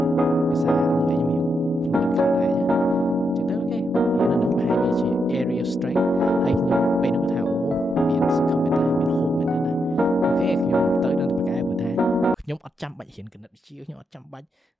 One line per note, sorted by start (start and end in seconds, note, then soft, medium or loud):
0.00 0.13 E3 medium
0.00 0.13 B3 medium
0.00 0.13 C#4 medium
0.00 0.13 D#4 medium
0.00 0.13 G#4 loud
0.17 0.58 E3 medium
0.17 0.59 B3 medium
0.17 0.59 C#4 medium
0.17 0.59 D#4 medium
0.17 0.59 G#4 loud
0.67 1.49 E3 medium
0.67 1.49 B3 medium
0.67 1.49 C#4 medium
0.67 1.49 D#4 medium
0.67 1.49 G#4 loud
1.93 2.14 F#3 medium
1.93 2.14 A#3 medium
1.93 2.14 C#4 medium
1.93 2.14 D#4 medium
1.93 2.15 A#4 loud
2.18 2.59 F#3 medium
2.18 2.59 A#3 medium
2.18 2.60 C#4 medium
2.18 2.60 D#4 medium
2.18 2.60 C#5 loud
2.69 3.50 F#3 medium
2.69 3.50 A#3 medium
2.69 3.50 C#4 medium
2.69 3.50 D#4 medium
2.69 3.51 A#4 loud
3.95 4.15 F#3 medium
3.95 4.15 A#3 medium
3.95 4.16 B3 medium
3.95 4.16 D#4 medium
3.95 4.16 A#4 medium
4.20 4.61 F#3 medium
4.20 4.61 A#3 medium
4.20 4.61 B3 medium
4.20 4.61 D#4 medium
4.20 4.61 G#4 loud
4.70 5.51 F#3 medium
4.70 5.51 B3 medium
4.70 5.51 D#4 medium
4.70 4.77 A#4 medium
4.77 5.55 B4 medium
5.95 6.16 F#3 medium
5.95 6.16 A#3 medium
5.95 6.16 C#4 medium
5.95 6.17 E4 medium
5.95 6.17 A#4 loud
6.20 6.61 F#3 medium
6.20 6.62 A#3 medium
6.20 6.62 C#4 medium
6.20 6.62 E4 medium
6.20 6.28 A4 medium
6.28 6.65 A#4 medium
6.71 7.52 F#3 medium
6.71 7.52 A#3 medium
6.71 7.52 C#4 medium
6.71 7.52 E4 medium
6.71 7.53 A#4 medium
7.46 7.70 C#5 medium
7.71 8.19 E5 medium
7.96 8.17 E3 medium
7.96 8.17 B3 medium
7.96 8.17 C#4 medium
7.96 8.17 D#4 medium
7.96 8.17 G#4 loud
8.21 8.62 E3 medium
8.21 8.62 B3 medium
8.21 8.63 C#4 medium
8.21 8.63 D#4 medium
8.21 8.28 F#4 medium
8.29 8.66 G#4 loud
8.71 9.53 E3 medium
8.71 9.53 B3 medium
8.71 9.53 C#4 medium
8.71 9.53 D#4 medium
8.71 9.54 G#4 medium
9.48 9.94 F#5 medium
9.98 10.18 F#3 medium
9.98 10.18 A#3 medium
9.98 10.18 C#4 medium
9.98 10.19 D#4 medium
9.98 10.19 A#4 loud
10.22 10.64 F#3 medium
10.22 10.64 A#3 medium
10.22 10.64 C#4 medium
10.22 10.64 D#4 medium
10.22 10.64 A#4 medium
10.72 11.54 F#3 medium
10.72 11.54 A#3 medium
10.72 11.54 C#4 medium
10.72 11.55 D#4 medium
10.72 11.55 A#4 medium
11.98 12.19 F#3 medium
11.98 12.19 A#3 medium
11.98 12.19 B3 medium
11.98 12.19 D#4 medium
11.98 12.19 A#4 loud
12.23 12.34 F#3 medium
12.23 12.34 A#3 medium
12.23 12.34 B3 medium
12.23 12.34 D#4 medium
12.23 12.34 A#4 loud